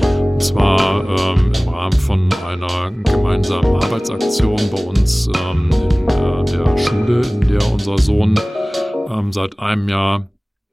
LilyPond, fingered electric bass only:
\new Staff \with { instrumentName = "Fingered electric bass" } { \clef bass \time 4/4 \key fis \major \tempo 4 = 79 fis,,4. r16 ais,,8 r16 cis,16 fis,16 r4 | gis,,8 r16 fis,,16 r4. ais,,8 r16 dis,16 eis,,8 | fis,,4. r16 ais,,8 r16 cis,16 fis,16 r4 | }